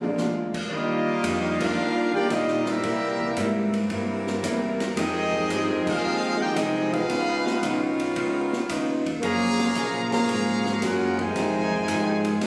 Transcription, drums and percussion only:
0.00 mid tom medium
0.18 snare medium
0.18 hi-hat pedal medium
0.54 kick medium
0.54 crash medium
0.71 kick soft
1.24 kick soft
1.24 hi-hat pedal medium
1.24 ride medium
1.60 kick loud
1.60 crash loud
2.14 kick soft
2.30 kick soft
2.30 hi-hat pedal medium
2.30 ride medium
2.48 snare soft
2.66 snare medium
2.66 ride medium
2.83 kick soft
2.83 ride medium
3.20 kick medium
3.36 hi-hat pedal medium
3.36 ride medium
3.73 ride medium
3.90 kick soft
3.90 ride medium
4.27 snare soft
4.43 kick soft
4.43 hi-hat pedal medium
4.43 ride medium
4.80 snare soft
4.80 ride medium
4.97 kick soft
4.97 snare soft
4.97 ride medium
5.34 kick medium
5.50 kick soft
5.50 hi-hat pedal medium
5.50 ride medium
5.87 kick loud
5.87 crash loud
6.56 kick soft
6.56 hi-hat pedal medium
6.56 ride medium
6.93 kick medium
6.93 ride medium
7.09 kick soft
7.09 ride medium
7.47 snare medium
7.63 kick soft
7.63 hi-hat pedal medium
7.63 ride medium
8.00 ride medium
8.16 kick soft
8.16 ride medium
8.53 snare medium
8.69 kick soft
8.69 hi-hat pedal medium
8.69 ride medium
9.06 kick medium
9.06 ride medium
9.22 kick soft
9.22 ride medium
9.59 snare medium
9.75 kick soft
9.75 hi-hat pedal medium
9.75 ride medium
10.12 snare medium
10.12 ride medium
10.29 kick soft
10.29 ride medium
10.66 snare medium
10.82 kick soft
10.82 snare soft
10.82 hi-hat pedal medium
10.82 ride medium
11.19 kick medium
11.19 ride medium
11.35 kick soft
11.35 snare soft
11.35 ride medium
11.72 kick medium
11.88 kick soft
11.88 hi-hat pedal medium
11.88 ride medium
12.24 ride medium
12.41 kick soft
12.41 snare soft
12.41 ride medium

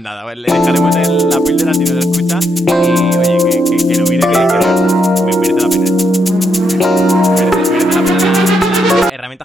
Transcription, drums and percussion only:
0.49 shaker medium
0.64 shaker soft
0.76 shaker medium
0.92 shaker medium
1.04 shaker medium
1.19 shaker soft
1.31 shaker medium
1.46 shaker soft
1.59 shaker medium
1.74 shaker soft
1.86 shaker medium
2.01 shaker medium
2.14 shaker medium
2.29 shaker medium
2.42 shaker loud
2.57 shaker soft
2.69 shaker medium
2.84 shaker soft
2.97 shaker medium
3.12 shaker medium
3.24 shaker medium
3.40 shaker soft
3.52 shaker medium
3.66 shaker soft
3.79 shaker medium
3.94 shaker soft
4.06 shaker medium
4.22 shaker medium
4.34 shaker medium
4.49 shaker medium
4.62 shaker loud
4.77 shaker soft
4.89 shaker medium
5.04 shaker soft
5.17 shaker medium
5.32 shaker medium
5.44 shaker medium
5.60 shaker soft
5.72 shaker medium
5.86 shaker soft
5.99 shaker medium
6.14 shaker soft
6.27 shaker medium
6.42 shaker medium
6.54 shaker medium
6.70 shaker medium
6.82 shaker loud
6.97 shaker soft
7.09 shaker medium
7.24 shaker soft
7.37 shaker medium
7.52 cross-stick medium
7.52 shaker medium
7.65 shaker medium
7.80 shaker soft
7.92 shaker medium
8.07 shaker soft
8.19 shaker medium
8.34 shaker soft
8.47 shaker medium
8.62 cross-stick medium
8.62 shaker medium
8.75 shaker medium
8.90 shaker medium
9.02 cross-stick medium
9.02 shaker loud

